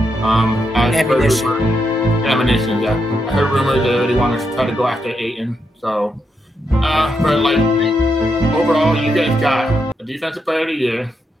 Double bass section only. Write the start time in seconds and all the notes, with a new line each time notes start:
0.35 A1
0.77 A1
1.20 A1
1.62 A1
2.04 A1
2.47 A1
2.89 A1
3.31 G1
3.74 G1
4.17 G1
4.59 G1
6.72 A1
7.57 A1
8.42 A1
8.85 A1
9.27 A1
9.70 A1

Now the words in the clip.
Um, I ammunition. Heard ammunition, yeah. I heard rumors they already want to try to go after Ayton. So, uh, but like overall, you guys got a defensive player of the year